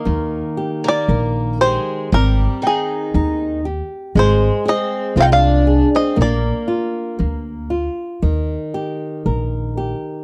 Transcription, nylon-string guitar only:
\new Staff \with { instrumentName = "Nylon-string guitar" } { \time 2/4 \key ees \major \tempo 4 = 58 ees8 g'8 bes'8 g'8 | c'8 g''8 ees'8 g'8 | aes8 aes'8 f'8 aes'8 | bes8 f'8 bes8 f'8 |
ees8 g'8 bes'8 g'8 | }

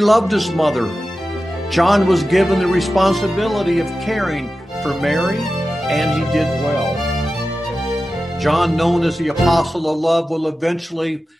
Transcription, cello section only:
\new Staff \with { instrumentName = "Cello section" } { \time 3/4 \key f \major \tempo 4 = 156 r4 a'4 f'4 | g'4 a'4 g'4 | a'4 g'4 f'4 | e'4 e'8. f'16 g'8. a'16 |
f,2. | e,2. | d,4 bes,4 c4 | f,2~ f,8 r8 |
f,8 r2 r8 | }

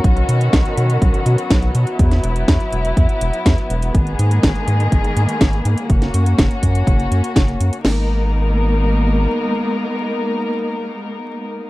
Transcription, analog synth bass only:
\new Staff \with { instrumentName = "Analog synth bass" } { \clef bass \time 4/4 \key gis \minor \tempo 4 = 123 b,,8 b,8 b,,8 b,8 b,,8 b,8 b,,8 b,8 | e,8 e,,8 e,8 e,,8 e,8 e,,8 e,8 e,,8 | gis,,8 gis,8 gis,,8 gis,8 gis,,8 gis,8 gis,,8 gis,8 | fis,,8 fis,8 fis,,8 fis,8 fis,,8 fis,8 fis,,8 fis,8 |
gis,,2. r4 | r1 | }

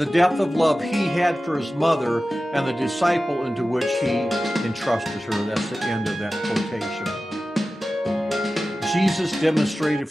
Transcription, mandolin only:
\new Staff \with { instrumentName = "Mandolin" } { \time 4/4 \key bes \phrygian \tempo 4 = 120 r1 | r2. r8 des''8~ | des''8 f''4 aes''8 bes''8 bes''8.~ bes''32 ges''32 aes''8 | aes''8 ges''4 f''8 ees''4. des''8~ |
des''8 f''4 aes''8 bes''8 bes''4 aes''8 | }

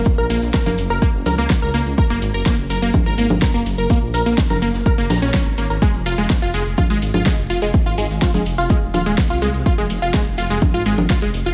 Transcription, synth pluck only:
\new Staff \with { instrumentName = "Synth pluck" } { \time 4/4 \key ges \lydian \tempo 4 = 125 r16 <bes' bes''>16 <bes bes'>16 r16 <bes' bes''>16 <bes bes'>16 r16 <bes' bes''>16 <bes bes'>16 r16 <bes' bes''>16 <bes bes'>16 r16 <bes' bes''>16 <bes bes'>16 r16 | <bes' bes''>16 <bes bes'>16 r16 <bes' bes''>16 <bes bes'>16 r16 <bes' bes''>16 <bes bes'>16 r16 <bes' bes''>16 <bes bes'>16 r16 <bes' bes''>16 <bes bes'>16 r16 <bes' bes''>16 | <bes bes'>16 r16 <bes' bes''>16 <bes bes'>16 r16 <bes' bes''>16 <bes bes'>16 r16 <bes' bes''>16 <bes bes'>16 <bes'' bes'''>16 <des' des''>16 <des' des''>16 r16 <bes bes'>16 <bes' bes''>16 | <aes aes'>16 r16 <f' f''>16 <aes aes'>16 r16 <f' f''>16 <aes aes'>16 r16 <f' f''>16 <aes aes'>16 r16 <f' f''>16 <aes aes'>16 r16 <f' f''>16 <aes aes'>16 |
r16 <f' f''>16 <aes aes'>16 r16 <f' f''>16 <aes aes'>16 r16 <f' f''>16 <aes aes'>16 r16 <f' f''>16 <aes aes'>16 r16 <f' f''>16 <aes aes'>16 r16 | <f' f''>16 <aes aes'>16 r16 <f' f''>16 <aes aes'>16 r16 <f' f''>16 <aes aes'>16 r16 <f' f''>16 <aes aes'>16 r16 <f' f''>16 <aes aes'>16 r16 <f' f''>16 | }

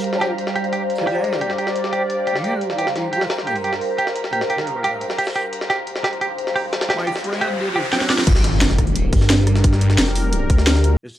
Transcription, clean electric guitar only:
\new Staff \with { instrumentName = "Clean electric guitar" } { \time 4/4 \key g \minor \tempo 4 = 175 r8 g'16 r8. g'16 r16 g'16 r8. g'16 r8. | g'16 r16 g'16 r8. g'16 r8. g'16 r16 g'16 r8. | g'16 r8. g'16 r8. g'16 r16 g'16 r8. g'16 r16 | r8 g'16 r16 g'16 r8. g'16 r8. g'16 r16 g'16 r16 |
r8 g'16 r8. g'16 r16 g'16 r8. g'16 r8. | g'16 r16 g'16 r8. g'16 r8. g'16 r16 g''16 r16 d''16 r16 | r1 | r1 | }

